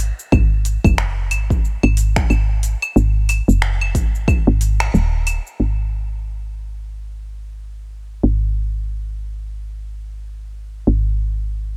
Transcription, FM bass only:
Already playing: G#1
0.32 G#1
0.84 F#1
1.31 G#1
1.83 G#1
2.30 G#1
2.96 G#1
3.48 F#1
3.95 G#1
4.47 G#1
4.94 D#1
5.60 G#1
8.23 G#1
10.87 G#1

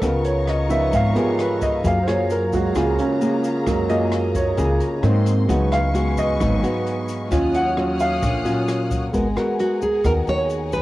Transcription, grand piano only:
0.04 A#4
0.25 C#5
0.49 D#5
0.69 F3 B3 D#4 E5
0.95 F5
1.13 G4
1.18 G#4
1.41 B4
1.62 D#5
1.86 F5
2.03 C5
2.08 C#5
2.32 A#4
2.53 G#3 A#3 F#4
2.77 F4
2.99 C#4
3.67 G#3 A#3
3.89 D#5
4.36 C#5
5.03 F#3 A#3 C4
5.49 F#3 B3 D#4
5.72 F5
6.18 D#5
6.40 F#3 B3 D#4
7.31 F#3 C#4 F4
7.55 F#5
8.00 F5
9.36 F#5

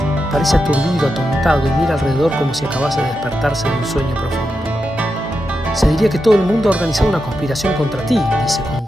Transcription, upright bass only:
0.00 C#2
0.33 B1
0.65 A1
1.32 E1
1.99 D2
2.65 A1
3.31 A1
3.98 E1
4.65 A1
5.31 E1
5.98 D2
6.64 A1
7.31 D2
7.98 A1
8.65 D2

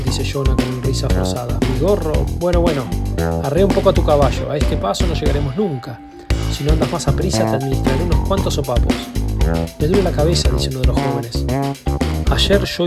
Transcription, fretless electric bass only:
0.07 F#1
0.46 F#1
0.85 A#1
1.10 F#2
1.49 F#1
1.63 G#1
1.89 F#1
2.14 E1
2.53 E1
2.92 G1
3.18 E2
3.57 E1
3.70 F#1
3.96 G1
4.22 F#1
4.61 F#1
5.00 F#1
5.26 F#1
6.30 A1
6.69 A1
7.08 C#2
7.33 A2
7.72 A1
7.85 F1
8.12 F1
8.37 E1
8.76 E1
9.16 G#1
9.41 E2
9.80 E1
9.93 G#1
10.19 D2
10.45 C#2
10.84 C#2
10.97 C#3
11.35 C#2
11.49 C#3
11.87 C#2
12.00 D#2
12.26 C2
12.52 B1

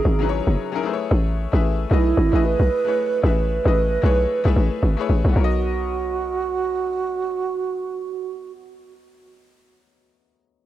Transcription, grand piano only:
Already playing: F#3 C#4 D#4 E4 G#4 A#4
0.19 F#3 C#4 D#4 E4 G#4 B4
0.29 C#5
0.72 F#3 C#4 D#4 E4 G#4 A#4
0.83 A3 E4 G#4 B4 C5
0.94 C#5
1.52 A3 E4 G#4 B4 E5
1.89 A3 E4 G#4 B4 D#5
2.31 A3 E4 G#4 B4 D#5
2.85 A3 E4 G#4 B4 C#5
3.22 A3 E4 G#4 B4 E5
3.64 A3 E4 G#4 B4 D#5
4.02 A3 E4 G#4 B4 C#5
4.44 A3 E4 G#4 B4 E5
4.97 A3 E4 G#4 B4 C#5
5.29 B3 F#4
5.36 A#4 C#5
5.44 D#5

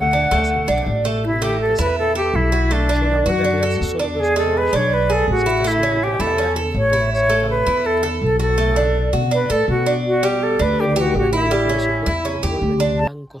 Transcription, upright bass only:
Already playing: D2
0.31 D2
0.68 B1
0.86 A1
1.79 E2
2.34 B1
3.26 F#2
3.81 E2
4.73 B1
5.28 A1
6.19 E2
6.74 A1
7.66 E2
8.22 B1
9.13 B2
9.50 A2
9.68 B2
10.60 D2
11.14 A1
12.06 E2
12.43 E2
12.61 D2

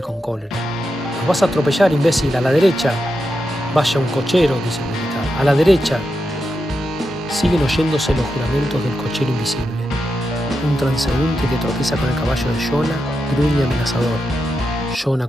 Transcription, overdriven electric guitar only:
0.51 A#2 F3 A#3 C#4 F4
0.55 A#4
2.58 A#2 F3 A#3 C#4 F4 A#4
2.86 A#2 F3 A#3 C#4 F4
2.91 A#4
4.94 F3 A#3 C#4 F4 A#4
4.98 A#2
5.24 D#3 G#3 D#4 G#4
5.28 A#4
7.29 D#3 G#3 D#4 G#4 A#4
7.56 D#3 G#3 D#4 G#4 A#4
9.91 A#2 F3 A#3
10.51 C#3 G#3 C#4
11.09 E3 B3 E4
11.38 A#2 F3 A#3
11.96 D#3 A#3 D#4
12.24 A#2 F3 A#3
12.83 C#3 G#3 C#4
13.42 E3 B3 E4
13.71 A#2 F3 A#3
14.31 D#3 A#3 D#4
14.60 A#2 F3 A#3

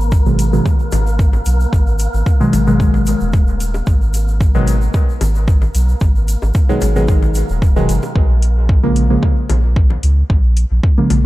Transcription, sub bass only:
Already playing: G#1
0.92 G#1
1.46 B1
1.73 G#1
2.14 G#1
2.53 G#1
3.21 D#1
3.87 G#1
5.21 G#1
5.75 B1
6.01 G#1
6.42 G#1
6.82 G#1
7.49 D#1
7.89 F#1
8.16 A#1
9.50 A#1
10.03 C#2
10.30 A#1
10.71 A#1
11.10 A#1

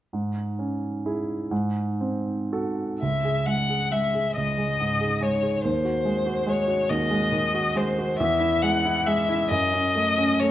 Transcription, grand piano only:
0.13 G#2
0.59 C#4
1.06 E4 G#4
1.51 G#2
2.01 C4
2.53 F#4 A4
3.02 C#2
3.25 G#4
3.47 G#3
3.69 G#4
3.91 G#3
4.14 G#4
4.37 C#2
4.58 G#3
4.80 G#2
5.01 G#4
5.21 G#3
5.42 G#4
5.64 D#2
5.85 F#4
6.05 G#3
6.26 F#4
6.46 G#3
6.68 F#4
6.90 D#2
7.10 G#3
7.32 D#3
7.54 F#4
7.75 G#3
7.98 F#4
8.20 E2
8.40 E4
8.63 G#3
8.85 E4
9.07 G#3
9.29 E4
9.51 F#2
9.73 C#4
9.95 A3
10.18 C#4
10.42 A3

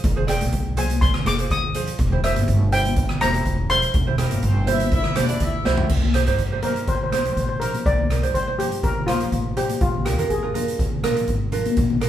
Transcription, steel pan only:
0.29 G5
0.79 G#5
1.01 C6
1.27 D6
1.51 D#6
2.24 E5
2.73 G5
3.21 A#5
3.70 C6
6.63 A#4
6.88 C5
6.95 C5
7.04 C5
7.10 C5
7.18 C5
7.26 C5
7.33 C5
7.41 C5
7.49 C5
7.60 A#4
7.86 D5
8.34 C5
8.59 G4
8.84 A#4
9.07 F4
9.57 G4
9.81 F4
10.05 G4
10.30 G#4

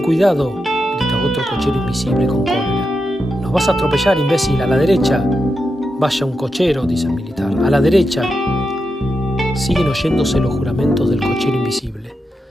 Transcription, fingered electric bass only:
1.01 B1
1.56 D2
1.74 B1
2.10 C2
2.48 muted fingered electric bass stroke
2.66 B1
3.20 B1
4.47 C2
4.65 B1
5.01 C2
6.83 E2
7.38 G2
7.55 D2
8.28 muted fingered electric bass stroke
8.47 C2
9.01 C2
10.10 D2
10.29 C2
10.47 F#1
10.83 G1

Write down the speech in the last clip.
cuidado, grita otro cochero invisible con cólera. Nos vas a atropellar, imbécil, a la derecha. Vaya un cochero, dice el militar. A la derecha. Siguen oyéndose los juramentos del cochero invisible.